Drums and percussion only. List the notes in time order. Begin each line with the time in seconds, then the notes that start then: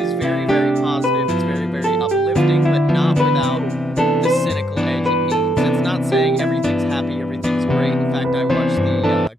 0.21 shaker
0.49 shaker
0.76 shaker
1.02 shaker
1.29 shaker
1.55 shaker
1.82 shaker
2.09 shaker
2.36 shaker
2.62 shaker
3.16 shaker
3.43 shaker
3.70 shaker
3.96 shaker
4.23 shaker
4.50 shaker
4.77 shaker
5.30 shaker
5.57 shaker
5.84 shaker
6.37 shaker
6.63 shaker
6.90 shaker
7.43 shaker